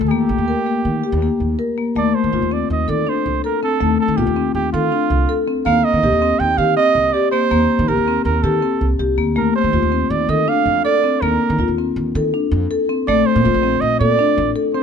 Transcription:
0.01 0.10 D2 loud
0.08 0.25 D#2 medium
0.08 0.33 A#3 medium
0.08 1.54 G4 loud
0.29 0.36 A#1 medium
0.38 0.53 D#2 medium
0.48 0.59 A#4 medium
0.67 0.89 A#3 medium
0.85 0.99 D#3 medium
1.04 1.15 G4 medium
1.12 1.27 D#2 loud
1.22 1.45 A#3 medium
1.40 1.54 D#2 medium
1.59 1.70 A#4 medium
1.78 1.89 A#3 medium
1.95 2.10 D#2 medium
1.95 2.18 A3 medium
1.95 2.16 D5 medium
2.15 2.54 C5 medium
2.24 2.34 D#3 medium
2.33 2.40 C2 medium
2.33 2.44 F4 medium
2.42 2.63 D#2 medium
2.51 2.74 C4 medium
2.51 2.70 D5 medium
2.70 2.84 D#2 medium
2.70 2.91 D#5 medium
2.88 3.03 D#3 loud
2.88 2.99 A4 medium
2.88 3.11 D5 medium
3.07 3.29 D4 medium
3.07 3.44 C5 medium
3.26 3.40 C2 medium
3.44 3.55 A4 medium
3.44 3.61 A#4 medium
3.63 3.74 C4 medium
3.63 3.97 A4 medium
3.81 3.95 D#2 medium
3.81 4.03 A3 loud
4.00 4.18 A4 medium
4.08 4.19 D#3 medium
4.17 4.25 C2 loud
4.17 4.29 F4 medium
4.17 4.54 G4 medium
4.27 4.48 D#2 medium
4.36 4.59 C4 medium
4.55 4.69 D#2 medium
4.55 4.72 G4 medium
4.73 4.88 D#3 loud
4.73 5.43 F4 medium
4.73 4.85 A4 medium
4.92 5.14 D4 medium
5.10 5.25 C2 medium
5.29 5.40 A4 medium
5.48 5.59 C4 medium
5.66 5.80 D#2 loud
5.66 5.88 A#3 loud
5.66 5.86 F5 loud
5.84 6.41 D#5 loud
5.93 6.04 D#3 medium
6.03 6.10 C2 medium
6.03 6.15 G4 medium
6.12 6.34 D#2 medium
6.22 6.44 C4 medium
6.39 6.54 D#2 medium
6.39 6.59 G5 loud
6.57 6.73 D#3 loud
6.57 6.70 G4 medium
6.57 6.76 F5 loud
6.77 7.00 C4 medium
6.77 7.14 D#5 loud
6.95 7.10 C2 medium
7.13 7.25 G4 medium
7.13 7.31 D5 loud
7.32 7.44 A#3 medium
7.32 7.90 C5 loud
7.51 7.65 D#2 medium
7.51 7.74 A#3 loud
7.79 7.90 D#3 loud
7.88 7.95 C2 medium
7.88 8.00 G4 medium
7.88 8.24 A#4 loud
7.97 8.19 D#2 medium
8.08 8.30 C4 medium
8.25 8.39 D#2 medium
8.25 8.44 A#4 medium
8.43 8.58 D#3 loud
8.43 8.55 G4 medium
8.43 8.91 A4 medium
8.62 8.85 C4 medium
8.81 8.95 C2 medium
8.99 9.16 C2 medium
8.99 9.11 G4 medium
9.18 9.35 D2 medium
9.18 9.29 A#3 medium
9.36 9.51 D#2 medium
9.36 9.59 A3 loud
9.36 9.54 A#4 medium
9.56 10.12 C5 medium
9.64 9.74 D#3 medium
9.73 9.80 F2 medium
9.73 9.85 F4 medium
9.82 10.04 D#2 medium
9.92 10.14 C4 medium
10.10 10.25 D#2 loud
10.10 10.31 D5 medium
10.29 10.43 D#3 loud
10.29 10.41 A4 medium
10.29 10.50 D#5 loud
10.48 10.70 D4 medium
10.48 10.84 F5 loud
10.66 10.80 F2 medium
10.85 10.96 A4 medium
10.85 11.23 D5 loud
11.04 11.15 C4 medium
11.21 11.36 D#2 loud
11.21 11.45 A#3 loud
11.21 11.77 A#4 medium
11.50 11.60 D#3 loud
11.58 11.66 F2 medium
11.58 11.71 F4 medium
11.68 11.89 D#2 medium
11.78 12.01 C4 medium
11.96 12.10 D#2 medium
12.15 12.29 D#3 loud
12.15 12.26 A4 medium
12.34 12.56 D4 medium
12.51 12.66 F2 loud
12.71 12.82 A4 medium
12.89 13.00 C4 medium
13.07 13.22 A#1 medium
13.07 13.30 A3 loud
13.07 13.27 D5 loud
13.26 13.82 C5 loud
13.36 13.47 A#2 loud
13.45 13.52 A1 loud
13.45 13.56 F4 medium
13.54 13.75 A#1 medium
13.63 13.86 C4 medium
13.81 13.96 A#1 medium
13.81 13.99 D#5 loud
13.99 14.14 A#2 loud
13.99 14.12 A4 medium
13.99 14.51 D5 loud
14.19 14.41 D4 medium
14.38 14.51 A1 loud
14.56 14.67 A4 medium
14.74 14.82 C4 medium
14.74 14.82 C5 medium

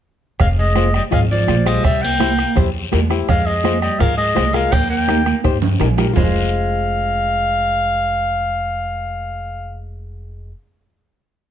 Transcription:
0.40 0.98 F1 loud
0.40 0.45 G#3 medium
0.40 0.49 F5 medium
0.40 bombo low medium
0.40 bombo rim medium
0.40 cowbell medium
0.40 high conga soft
0.40 long guiro medium
0.58 0.92 G#3 medium
0.58 0.92 D#5 medium
0.75 0.88 F4 medium
0.75 0.89 G#4 medium
0.75 0.89 C5 medium
0.75 bombo rim medium
0.75 cowbell medium
0.75 high conga medium
0.75 short guiro medium
0.94 1.01 G3 medium
0.94 1.03 D#5 medium
0.94 bombo rim medium
0.94 short guiro medium
1.11 1.41 G#1 loud
1.11 1.19 G#3 medium
1.11 1.24 F4 medium
1.11 1.25 G#4 medium
1.11 1.25 D#5 medium
1.11 1.21 F5 medium
1.11 bombo low medium
1.11 bombo rim medium
1.11 cowbell medium
1.11 high conga soft
1.11 low conga medium
1.11 long guiro medium
1.31 1.67 F3 medium
1.31 1.68 D5 medium
1.47 1.77 A#1 medium
1.47 1.54 F4 medium
1.47 1.55 G#4 medium
1.47 1.55 C5 medium
1.47 bombo rim medium
1.47 cowbell medium
1.47 high conga medium
1.47 short guiro medium
1.65 1.85 G3 medium
1.65 1.84 F4 medium
1.65 1.84 G#4 medium
1.65 1.84 C5 medium
1.65 1.84 D#5 medium
1.65 bombo rim medium
1.65 short guiro medium
1.84 2.42 C2 medium
1.84 2.04 G3 medium
1.84 2.04 E5 loud
1.84 bombo low medium
1.84 bombo rim medium
1.84 cowbell loud
1.84 high conga soft
1.84 long guiro medium
2.02 2.58 A#3 medium
2.02 2.56 G5 loud
2.20 2.33 E4 medium
2.20 2.33 G4 medium
2.20 2.33 C5 medium
2.20 bombo rim medium
2.20 cowbell medium
2.20 high conga medium
2.20 short guiro medium
2.39 bombo rim medium
2.39 short guiro medium
2.56 2.85 E2 medium
2.56 2.69 E4 medium
2.56 2.69 G4 medium
2.56 2.69 C5 medium
2.56 bombo low medium
2.56 bombo rim medium
2.56 cowbell medium
2.56 high conga soft
2.56 low conga medium
2.56 long guiro medium
2.92 3.22 E2 medium
2.92 2.99 E4 medium
2.92 2.99 G4 medium
2.92 2.99 A#4 medium
2.92 bombo rim medium
2.92 cowbell medium
2.92 high conga medium
2.92 low timbale medium
2.92 short guiro medium
3.10 3.28 E4 medium
3.10 3.29 G4 medium
3.10 3.29 C5 medium
3.10 bombo rim medium
3.10 short guiro medium
3.29 3.87 F2 medium
3.29 3.46 G#3 medium
3.29 3.48 F5 medium
3.29 bombo low medium
3.29 bombo rim medium
3.29 cowbell loud
3.29 high conga soft
3.29 low conga medium
3.29 long guiro medium
3.46 3.82 G#3 medium
3.46 3.81 D#5 medium
3.64 3.77 F4 medium
3.64 3.77 G#4 medium
3.64 3.77 C5 medium
3.64 bombo rim medium
3.64 cowbell medium
3.64 high conga medium
3.64 short guiro medium
3.81 4.00 G3 medium
3.81 4.01 D#5 medium
3.81 bombo rim medium
3.81 short guiro medium
4.00 4.30 G#2 medium
4.00 4.16 G#3 medium
4.00 4.13 F4 medium
4.00 4.13 G#4 medium
4.00 4.13 A#4 medium
4.00 4.17 F5 medium
4.00 bombo low medium
4.00 bombo rim medium
4.00 cowbell medium
4.00 high conga soft
4.00 low conga medium
4.00 long guiro medium
4.18 4.52 G#3 medium
4.18 4.56 D#5 medium
4.35 4.66 C2 medium
4.35 4.42 F4 medium
4.35 4.42 G#4 medium
4.35 4.43 C5 medium
4.35 bombo rim medium
4.35 cowbell medium
4.35 high conga medium
4.35 low timbale medium
4.35 short guiro medium
4.53 4.72 G#3 medium
4.53 4.72 F4 medium
4.53 4.72 G#4 medium
4.53 4.73 A#4 medium
4.53 4.74 F5 loud
4.53 bombo rim medium
4.53 short guiro medium
4.72 5.30 D#2 medium
4.72 4.89 A#3 medium
4.72 4.89 G5 loud
4.72 bombo low medium
4.72 bombo rim medium
4.72 cowbell loud
4.72 high conga soft
4.72 low conga medium
4.72 long guiro medium
4.90 5.41 A#3 medium
4.90 5.41 G5 loud
5.08 5.21 D#4 medium
5.08 5.21 G4 medium
5.08 5.21 A#4 medium
5.08 bombo rim medium
5.08 cowbell medium
5.08 high conga medium
5.08 short guiro medium
5.26 bombo rim medium
5.26 high conga medium
5.26 short guiro medium
5.44 5.74 G2 medium
5.44 5.57 D#4 medium
5.44 5.57 G4 medium
5.44 5.57 C5 medium
5.44 bombo low medium
5.44 bombo rim medium
5.44 cowbell medium
5.44 long guiro medium
5.62 low conga loud
5.62 high timbale medium
5.80 6.09 A#1 medium
5.80 5.86 D#4 medium
5.80 5.87 G4 medium
5.80 5.87 A#4 medium
5.80 bombo rim medium
5.80 cowbell medium
5.80 low conga medium
5.80 low timbale loud
5.80 short guiro medium
5.98 6.13 D#4 medium
5.98 6.15 G4 medium
5.98 6.16 A#4 medium
5.98 bombo rim medium
5.98 low conga medium
5.98 low timbale medium
5.98 short guiro medium
6.13 10.51 F1 medium
6.13 10.51 G#3 medium
6.13 10.49 F4 medium
6.13 10.50 G#4 medium
6.13 9.80 F5 medium
6.13 bombo low loud
6.13 low conga medium
6.13 low timbale loud
6.13 long guiro loud
6.18 10.51 C5 medium

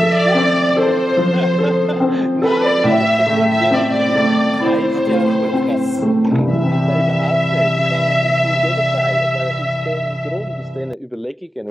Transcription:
0.00 1.16 F3 medium
0.00 0.75 A4 soft
0.00 0.15 E5 medium
0.16 0.77 D5 medium
0.34 1.96 C4 soft
0.77 1.57 A4 soft
0.77 1.97 C5 medium
1.17 2.80 F3 soft
1.59 2.40 A4 soft
2.00 2.82 C4 soft
2.42 2.83 A4 soft
2.42 2.62 B4 medium
2.65 2.85 D5 medium
2.84 6.46 A2 medium
2.84 3.46 E5 medium
3.26 4.14 A3 soft
3.51 3.70 E5 medium
3.71 5.49 C4 soft
3.71 3.79 D5 medium
3.79 3.86 E5 soft
3.88 4.61 D5 medium
4.15 5.05 A3 soft
4.60 6.46 E4 soft
4.60 6.02 C5 medium
5.07 6.01 A3 soft
5.53 6.47 C4 soft
6.02 6.49 A3 soft
6.31 10.02 C2 soft
6.39 10.10 G2 soft
6.47 10.18 E3 soft
6.51 10.22 E5 medium
6.55 10.27 G3 soft
6.63 10.34 C4 soft
6.72 10.43 G4 soft

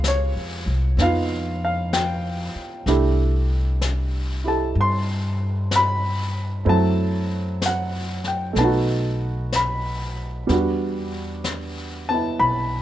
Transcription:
0.00 0.31 C#2 medium
0.00 2.88 G#3 soft
0.00 0.98 B3 soft
0.00 1.02 F4 soft
0.00 2.87 G4 soft
0.00 1.02 F5 medium
0.00 brush sweep soft
0.00 snare soft
0.00 hi-hat pedal medium
0.08 1.03 C#5 medium
0.35 0.65 F2 soft
0.66 0.96 C2 medium
0.97 2.52 F2 medium
0.97 2.88 B3 soft
0.97 2.89 D#4 soft
0.97 brush sweep soft
0.97 snare soft
1.02 2.90 F4 soft
1.02 1.60 F5 medium
1.65 1.95 F5 medium
1.93 2.68 G5 medium
1.93 brush sweep soft
1.93 snare soft
1.93 hi-hat pedal medium
2.55 muted upright bass stroke soft
2.86 4.72 C2 medium
2.86 6.64 A3 medium
2.86 6.67 D4 soft
2.86 4.43 E4 soft
2.86 4.44 G4 medium
2.86 brush sweep soft
2.86 snare soft
3.81 brush sweep soft
3.81 snare soft
3.81 hi-hat pedal soft
4.44 6.65 E4 soft
4.44 6.67 G4 soft
4.44 6.68 A4 soft
4.48 4.79 A5 medium
4.75 6.62 G2 medium
4.75 brush sweep soft
4.81 5.77 C6 medium
5.71 brush sweep soft
5.71 snare soft
5.71 hi-hat pedal medium
5.76 6.72 B5 medium
6.65 8.53 F#2 medium
6.65 8.58 F#3 medium
6.65 8.52 A3 medium
6.65 8.57 C4 soft
6.65 8.57 E4 soft
6.65 brush sweep soft
6.69 7.59 A5 medium
7.62 brush sweep soft
7.62 snare soft
7.62 hi-hat pedal medium
7.66 8.24 F#5 medium
8.24 8.59 G5 medium
8.24 snare soft
8.53 10.44 B1 medium
8.53 10.47 A3 soft
8.53 10.47 B3 soft
8.53 brush sweep soft
8.53 snare soft
8.59 10.50 D#4 soft
8.59 9.50 A5 medium
8.64 10.51 F#4 medium
9.52 10.31 B5 medium
9.52 brush sweep soft
9.52 snare soft
9.52 hi-hat pedal soft
10.47 12.36 E2 medium
10.47 12.82 G3 soft
10.47 12.09 B3 medium
10.47 12.82 D4 soft
10.47 brush sweep soft
10.47 snare soft
10.52 12.82 F#4 medium
11.44 brush sweep soft
11.44 snare soft
11.44 hi-hat pedal soft
12.09 12.82 B3 soft
12.09 12.38 A5 medium
12.13 12.82 E4 soft
12.39 12.82 B1 medium
12.39 12.82 B5 medium
12.39 brush sweep soft

